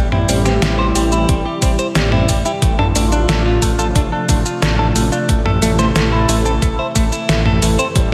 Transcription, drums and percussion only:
0.12 mid tom medium
0.29 open hi-hat medium
0.29 shaker medium
0.46 snare soft
0.46 shaker soft
0.62 snare loud
0.62 closed hi-hat medium
0.62 shaker soft
0.95 open hi-hat medium
0.95 shaker medium
1.12 shaker soft
1.29 kick loud
1.29 closed hi-hat medium
1.29 shaker soft
1.62 kick loud
1.62 open hi-hat medium
1.62 shaker medium
1.79 shaker soft
1.95 snare loud
1.95 closed hi-hat loud
1.95 shaker soft
2.12 mid tom medium
2.29 kick medium
2.29 open hi-hat medium
2.29 shaker medium
2.45 shaker soft
2.62 kick loud
2.62 closed hi-hat medium
2.62 shaker soft
2.79 mid tom medium
2.96 open hi-hat medium
2.96 shaker medium
3.12 shaker soft
3.29 snare loud
3.29 closed hi-hat medium
3.29 shaker soft
3.62 kick medium
3.62 open hi-hat medium
3.62 shaker medium
3.79 shaker soft
3.96 kick loud
3.96 closed hi-hat medium
3.96 shaker soft
4.29 kick loud
4.29 open hi-hat medium
4.29 shaker medium
4.46 shaker soft
4.62 snare loud
4.62 closed hi-hat medium
4.62 shaker soft
4.96 open hi-hat medium
4.96 shaker medium
5.12 shaker soft
5.29 kick loud
5.29 closed hi-hat medium
5.29 shaker soft
5.46 mid tom medium
5.62 open hi-hat medium
5.62 shaker medium
5.79 snare soft
5.79 shaker soft
5.96 snare loud
5.96 closed hi-hat medium
5.96 shaker soft
6.29 open hi-hat medium
6.29 shaker medium
6.46 shaker soft
6.62 kick loud
6.62 closed hi-hat medium
6.62 shaker soft
6.96 kick loud
6.96 open hi-hat medium
6.96 shaker medium
7.12 shaker soft
7.29 snare loud
7.29 closed hi-hat medium
7.29 shaker soft
7.46 mid tom medium
7.62 open hi-hat medium
7.62 shaker medium
7.79 shaker soft
7.96 kick loud
7.96 closed hi-hat medium
7.96 shaker soft

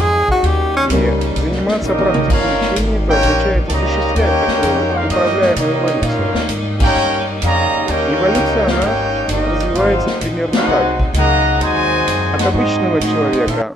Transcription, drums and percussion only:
0.28 kick medium
0.44 ride medium
0.90 hi-hat pedal medium
0.90 ride medium
1.21 ride medium
1.36 ride medium
1.52 snare soft
1.68 snare medium
1.83 hi-hat pedal medium
1.98 high tom medium
2.14 mid tom loud
2.30 kick medium
2.30 crash medium
2.46 snare soft
2.61 snare medium
2.76 hi-hat pedal medium
2.76 ride medium
3.23 ride medium
3.55 kick medium
3.70 hi-hat pedal medium
3.70 ride medium
4.16 ride medium
4.48 snare medium
4.63 hi-hat pedal medium
4.63 ride medium
5.10 ride medium
5.25 snare soft
5.41 snare medium
5.56 hi-hat pedal medium
5.56 ride medium
5.88 ride medium
6.03 ride medium
6.34 snare medium
6.49 hi-hat pedal medium
6.49 ride medium
6.80 kick loud
6.80 crash loud
7.42 hi-hat pedal medium
7.42 ride medium
7.88 ride medium
8.35 hi-hat pedal medium
8.35 ride medium
8.67 snare medium
8.81 ride medium
9.29 hi-hat pedal medium
9.29 ride medium
9.60 ride medium
9.75 ride medium
10.07 snare medium
10.21 hi-hat pedal medium
10.21 ride medium
10.53 snare loud
10.53 ride medium
10.99 kick medium
11.14 hi-hat pedal medium
11.14 ride medium
11.61 ride medium
12.07 hi-hat pedal medium
12.07 ride medium
12.39 snare medium
12.39 ride medium
13.01 hi-hat pedal medium
13.01 ride medium
13.33 ride medium
13.48 ride medium

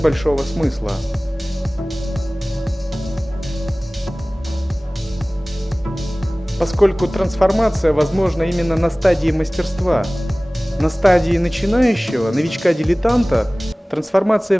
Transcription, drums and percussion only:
0.00 tambourine soft
0.12 kick loud
0.12 tambourine medium
0.38 open hi-hat medium
0.38 tambourine loud
0.51 tambourine soft
0.63 kick loud
0.63 tambourine medium
0.76 high tom soft
0.88 mid tom medium
0.88 open hi-hat medium
0.88 tambourine medium
1.02 tambourine soft
1.14 kick loud
1.14 tambourine soft
1.40 open hi-hat medium
1.40 tambourine medium
1.52 tambourine soft
1.65 kick loud
1.65 high tom soft
1.65 tambourine medium
1.78 mid tom medium
1.90 open hi-hat medium
1.90 tambourine loud
2.04 tambourine soft
2.16 kick loud
2.16 tambourine medium
2.41 mid tom medium
2.41 open hi-hat medium
2.41 tambourine medium
2.54 high tom soft
2.54 tambourine soft
2.67 kick loud
2.67 tambourine medium
2.80 tambourine soft
2.92 mid tom medium
2.92 open hi-hat medium
2.92 tambourine medium
3.05 tambourine soft
3.17 kick loud
3.17 tambourine medium
3.43 open hi-hat medium
3.43 high tom soft
3.43 tambourine medium
3.56 tambourine soft
3.68 kick loud
3.68 tambourine medium
3.81 mid tom medium
3.81 tambourine soft
3.94 open hi-hat medium
3.94 tambourine loud
4.07 mid tom medium
4.07 tambourine soft
4.19 kick loud
4.19 tambourine medium
4.32 high tom soft
4.44 open hi-hat medium
4.44 tambourine loud
4.57 tambourine soft
4.70 kick loud
4.70 tambourine soft
4.96 mid tom medium
4.96 open hi-hat medium
4.96 tambourine medium
5.09 tambourine soft
5.21 kick loud
5.21 tambourine medium
5.34 high tom soft
5.46 open hi-hat medium
5.46 tambourine medium
5.59 tambourine soft
5.71 kick loud
5.71 tambourine soft
5.85 mid tom medium
5.97 open hi-hat medium
5.97 tambourine medium
6.10 tambourine soft
6.23 kick loud
6.23 high tom soft
6.23 tambourine medium
6.48 mid tom medium
6.48 open hi-hat medium
6.48 tambourine medium
6.61 tambourine soft
6.73 kick loud
6.73 tambourine medium
6.99 mid tom medium
6.99 open hi-hat medium
6.99 tambourine medium
7.12 high tom soft
7.12 tambourine soft
7.24 kick loud
7.24 tambourine soft
7.50 open hi-hat medium
7.50 tambourine medium
7.63 tambourine soft
7.75 kick loud
7.75 tambourine medium
7.88 mid tom medium
8.01 open hi-hat medium
8.01 high tom soft
8.01 tambourine medium
8.13 mid tom medium
8.13 tambourine soft
8.26 kick loud
8.26 tambourine soft
8.52 open hi-hat medium
8.52 tambourine medium
8.64 tambourine soft
8.77 kick loud
8.77 tambourine soft
8.90 high tom soft
9.01 mid tom medium
9.01 open hi-hat medium
9.01 tambourine medium
9.15 tambourine soft
9.28 kick loud
9.28 tambourine soft
9.52 open hi-hat medium
9.52 tambourine medium
9.66 tambourine soft
9.78 kick loud
9.78 high tom soft
9.78 tambourine soft
9.91 mid tom medium
10.04 open hi-hat medium
10.04 tambourine medium
10.17 tambourine soft
10.29 kick loud
10.29 tambourine medium
10.55 mid tom medium
10.55 open hi-hat medium
10.55 tambourine medium
10.67 high tom soft
10.67 tambourine soft
10.80 kick loud
10.80 tambourine soft
10.93 tambourine soft
11.06 mid tom medium
11.06 open hi-hat medium
11.06 tambourine medium
11.19 tambourine soft
11.31 kick loud
11.31 tambourine soft
11.44 tambourine soft
11.57 open hi-hat medium
11.57 high tom soft
11.57 tambourine loud
11.69 open hi-hat soft
11.69 tambourine soft
11.82 tambourine soft
11.95 mid tom medium
12.07 open hi-hat medium
12.07 tambourine medium
12.20 mid tom medium
12.20 tambourine soft
12.33 tambourine medium
12.46 high tom soft
12.46 tambourine soft
12.58 open hi-hat medium
12.58 tambourine loud
12.71 tambourine soft
12.84 kick loud
12.84 tambourine soft
13.09 mid tom medium
13.09 open hi-hat medium
13.09 tambourine loud
13.22 tambourine soft
13.34 kick loud
13.34 tambourine medium
13.47 high tom soft
13.60 open hi-hat medium
13.60 tambourine loud

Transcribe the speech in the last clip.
большого смысла. Поскольку трансформация возможна именно на стадии мастерства. На стадии начинающего, новичка-дилетанта, трансформация